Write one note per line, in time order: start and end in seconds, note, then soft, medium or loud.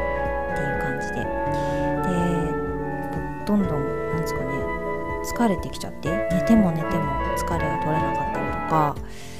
0.00 0.48 E2 medium
0.00 1.24 B3 medium
0.00 0.53 C#5 medium
0.00 1.24 G#5 medium
0.00 0.18 B5 medium
0.16 1.23 G#5 medium
0.51 1.22 G#2 soft
0.51 0.98 B4 medium
1.23 3.24 F#2 medium
1.23 1.62 E4 medium
1.23 1.95 C#5 medium
1.23 1.62 A5 medium
1.23 2.62 A5 medium
1.61 2.00 D4 medium
1.61 2.48 F#5 medium
1.97 3.28 C#4 medium
1.97 2.77 A4 medium
2.76 3.58 F#4 medium
2.76 3.20 G#5 medium
2.76 3.30 A5 soft
3.18 3.61 A5 medium
3.58 5.69 E2 soft
3.58 5.70 E4 medium
3.58 4.43 A4 medium
3.58 5.67 E5 soft
3.58 5.69 B5 soft
4.41 5.25 G#4 medium
6.06 6.22 A2 medium
6.06 6.22 E4 medium
6.06 6.22 C#5 medium
6.06 6.67 E5 medium
6.44 6.61 A2 medium
6.44 6.60 E4 medium
6.44 6.60 C#5 medium
6.65 6.85 G#5 medium
6.80 6.98 A2 medium
6.80 6.98 E4 medium
6.80 6.96 C#5 medium
6.80 7.21 E5 medium
6.80 7.60 B5 medium
7.19 7.36 A2 medium
7.19 7.36 E4 medium
7.19 7.59 B4 medium
7.19 7.35 C#5 medium
7.58 7.74 A2 medium
7.58 7.75 E4 medium
7.58 7.96 C#5 medium
7.58 7.75 C#5 medium
7.58 8.34 A5 medium
7.95 8.11 A2 medium
7.95 8.12 E4 medium
7.95 8.11 C#5 medium
7.95 8.35 D5 medium
8.32 8.49 E2 medium
8.32 8.50 D4 medium
8.32 8.51 B4 medium
8.32 8.72 E5 medium
8.32 8.89 G#5 loud
8.70 8.86 E2 medium
8.70 8.87 D4 medium
8.70 8.88 B4 medium
8.70 8.89 C#5 medium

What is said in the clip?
ていう感じで。でどんどんなんですかね疲れてきちゃって寝ても寝ても疲れが取れなかったりとか